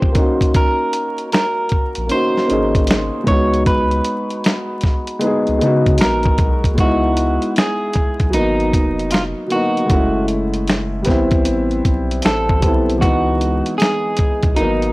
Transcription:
0.00 0.12 A#3 medium
0.00 0.14 C#4 medium
0.00 0.18 F4 medium
0.00 0.17 G4 medium
0.00 0.56 C5 loud
0.00 kick medium
0.12 1.41 A#3 medium
0.12 1.42 C#4 medium
0.12 kick loud
0.12 closed hi-hat medium
0.17 1.43 D#4 medium
0.17 1.44 F#4 medium
0.41 kick medium
0.41 closed hi-hat soft
0.54 1.32 A#4 medium
0.54 kick loud
0.54 closed hi-hat medium
0.93 closed hi-hat medium
1.18 closed hi-hat soft
1.32 2.07 A#4 medium
1.32 finger snap medium
1.32 snare loud
1.32 closed hi-hat medium
1.69 kick medium
1.69 closed hi-hat medium
1.95 2.10 A#1 medium
1.95 closed hi-hat soft
2.06 2.37 A#3 medium
2.06 2.39 C#4 medium
2.06 closed hi-hat medium
2.11 2.40 D#4 medium
2.11 2.41 F#4 medium
2.11 3.27 C5 loud
2.37 snare soft
2.45 3.23 A#3 medium
2.45 3.24 C#4 medium
2.50 3.10 G#1 medium
2.50 3.25 D#4 medium
2.50 3.27 G#4 medium
2.50 closed hi-hat medium
2.75 kick medium
2.75 closed hi-hat soft
2.87 finger snap medium
2.87 snare loud
2.87 closed hi-hat loud
3.24 4.01 C#2 loud
3.24 4.53 G#3 medium
3.24 4.54 B3 medium
3.24 kick medium
3.24 closed hi-hat medium
3.28 4.55 D#4 medium
3.28 4.56 F#4 medium
3.28 3.66 C#5 loud
3.54 closed hi-hat soft
3.66 5.96 B4 medium
3.66 kick loud
3.66 closed hi-hat medium
3.91 closed hi-hat soft
4.04 closed hi-hat medium
4.30 closed hi-hat soft
4.44 finger snap medium
4.44 snare loud
4.44 closed hi-hat medium
4.81 kick medium
4.81 closed hi-hat medium
4.85 snare soft
5.07 closed hi-hat soft
5.19 5.50 G#3 medium
5.19 5.51 B3 medium
5.19 closed hi-hat medium
5.24 5.52 D#4 medium
5.24 5.53 G#4 medium
5.47 5.61 C#2 medium
5.47 closed hi-hat soft
5.59 5.98 C#3 medium
5.59 6.35 G#3 medium
5.59 6.37 B3 medium
5.59 closed hi-hat medium
5.63 6.38 D#4 medium
5.63 6.39 F#4 medium
5.86 kick medium
5.86 closed hi-hat soft
5.98 6.37 A#1 loud
5.98 6.80 A#4 medium
5.98 finger snap medium
5.98 snare loud
5.98 closed hi-hat medium
6.23 kick loud
6.23 closed hi-hat soft
6.38 6.76 B1 medium
6.38 kick loud
6.38 closed hi-hat medium
6.64 kick medium
6.64 closed hi-hat soft
6.75 7.39 C#2 loud
6.75 7.81 G#3 medium
6.75 7.82 B3 medium
6.75 kick loud
6.75 closed hi-hat medium
6.80 7.83 D#4 medium
6.80 7.85 E4 medium
6.80 7.58 F#4 medium
7.17 closed hi-hat medium
7.42 closed hi-hat soft
7.56 8.31 G#4 medium
7.56 finger snap medium
7.56 snare loud
7.56 closed hi-hat medium
7.93 kick medium
7.93 closed hi-hat medium
8.20 8.37 B1 medium
8.20 kick medium
8.20 closed hi-hat soft
8.30 9.30 F#3 medium
8.30 9.31 A#3 medium
8.30 closed hi-hat medium
8.34 8.71 G#1 loud
8.34 9.33 B3 medium
8.34 9.14 D#4 loud
8.34 9.34 D#4 medium
8.60 closed hi-hat soft
8.73 9.34 F1 medium
8.73 kick medium
8.73 closed hi-hat medium
8.99 closed hi-hat soft
9.11 9.22 F4 medium
9.11 finger snap medium
9.11 snare loud
9.11 closed hi-hat loud
9.47 9.78 F#3 medium
9.47 9.79 A#3 medium
9.47 closed hi-hat medium
9.52 9.80 B3 medium
9.52 9.82 D#4 medium
9.52 10.25 F#4 medium
9.77 closed hi-hat soft
9.86 10.92 G#3 medium
9.86 10.93 A3 medium
9.86 kick loud
9.86 closed hi-hat medium
9.90 11.03 F#1 loud
9.90 10.95 C#4 medium
9.90 10.96 E4 medium
10.28 closed hi-hat medium
10.54 closed hi-hat soft
10.67 finger snap medium
10.67 snare loud
10.67 closed hi-hat medium
11.03 12.32 G3 medium
11.03 12.33 B3 medium
11.03 closed hi-hat medium
11.07 11.81 A1 medium
11.07 12.34 C4 medium
11.07 12.35 E4 loud
11.07 kick medium
11.07 snare soft
11.31 kick medium
11.31 closed hi-hat soft
11.45 closed hi-hat medium
11.71 closed hi-hat soft
11.85 12.22 B1 medium
11.85 kick medium
11.85 closed hi-hat medium
12.11 closed hi-hat soft
12.22 12.61 A1 medium
12.22 13.01 A4 medium
12.22 finger snap medium
12.22 snare loud
12.22 closed hi-hat medium
12.49 kick medium
12.60 13.04 B1 medium
12.60 12.90 G3 medium
12.60 12.91 B3 medium
12.60 kick loud
12.60 closed hi-hat medium
12.65 12.93 C4 medium
12.65 12.94 E4 medium
12.90 closed hi-hat soft
12.98 14.04 E3 medium
12.98 14.05 G#3 medium
12.98 13.78 F#4 medium
12.98 kick loud
13.02 13.62 C#2 loud
13.02 14.07 B3 medium
13.02 14.08 D#4 medium
13.02 closed hi-hat medium
13.41 closed hi-hat medium
13.66 closed hi-hat soft
13.78 14.59 G#4 medium
13.78 finger snap medium
13.78 snare loud
13.78 closed hi-hat medium
14.17 kick medium
14.17 closed hi-hat medium
14.43 14.57 B1 medium
14.43 kick medium
14.43 closed hi-hat soft
14.55 14.93 F#3 medium
14.55 14.93 A#3 medium
14.55 14.93 D#4 medium
14.55 closed hi-hat medium
14.59 14.93 G#1 loud
14.59 14.93 B3 medium
14.59 14.93 D#4 medium
14.82 closed hi-hat soft

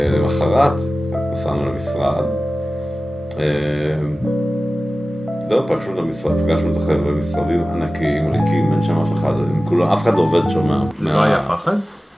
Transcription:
0.00 4.19 F2 soft
0.00 0.10 A#4 soft
0.00 0.10 E5 medium
0.06 4.20 C3 soft
0.06 4.22 G3 soft
0.06 0.10 B4 soft
0.11 4.23 E4 soft
0.11 4.25 A4 soft
0.11 1.16 C5 medium
1.15 1.85 E5 medium
1.87 2.15 D5 medium
2.19 3.87 C5 medium
4.20 6.28 B2 soft
4.20 6.29 F#3 soft
4.20 6.29 A3 soft
4.20 6.29 D4 soft
4.25 5.24 B4 medium
4.25 6.31 C#5 soft
5.28 6.22 E5 medium
6.25 8.37 E2 soft
6.25 8.33 E3 soft
6.25 8.36 G#3 soft
6.25 6.29 C5 soft
6.30 8.38 D4 soft
6.30 8.38 G4 soft
6.30 8.39 C5 soft
6.30 7.30 D5 medium
7.34 8.07 F5 medium
8.05 8.31 E5 medium
8.32 10.42 A2 soft
8.32 10.43 E3 soft
8.32 8.38 F#5 soft
8.37 10.44 G#3 soft
8.37 10.46 C#4 soft
8.37 9.39 G#5 medium
8.42 10.47 B4 medium
10.14 10.44 A5 medium
10.44 10.91 F#2 soft
10.44 10.91 F#3 soft
10.44 10.91 G#3 soft
10.44 10.91 E4 soft
10.44 10.91 A#4 soft
10.44 10.91 F#5 medium

